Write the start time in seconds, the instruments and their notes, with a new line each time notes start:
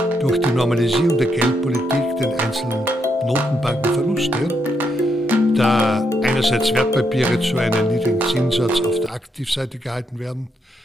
Already playing: kalimba A4 E5
0.12 clap
0.29 kalimba F4
0.45 clap
0.61 kalimba D5
0.77 kalimba F4
0.94 kalimba F4, clap
1.10 kalimba A4
1.26 clap
1.42 kalimba C4, clap
1.75 kalimba B5, clap
1.91 kalimba E5, clap
2.23 kalimba C5
2.40 clap
2.56 kalimba A5
2.71 kalimba C5, clap
2.87 kalimba C5, clap
3.04 kalimba E5
3.36 kalimba D3, clap
3.68 kalimba C5, clap
3.85 kalimba F4, clap
4.17 kalimba D4
4.33 clap
4.50 kalimba B4
4.65 kalimba D4, clap
4.81 kalimba D4, clap
4.99 kalimba F4
5.30 kalimba A3, clap
5.64 kalimba G5, clap
5.80 kalimba C5, clap
6.12 kalimba A4
6.29 clap
6.44 kalimba F5
6.60 kalimba A4, clap
6.77 kalimba A4, clap
6.93 kalimba C5
7.25 kalimba F3, clap
7.57 kalimba E5, clap
7.73 kalimba A4, clap
8.05 kalimba F4, clap
8.22 clap
8.37 kalimba D5, clap
8.52 kalimba F4
8.69 kalimba F4, clap
8.84 kalimba A4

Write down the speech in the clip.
durch die Normalisierung der Geldpolitik den einzelnen Notenbanken Verluste, da einerseits Wertpapiere zu einem niedrigen Zinssatz auf der Aktivseite gehalten werden,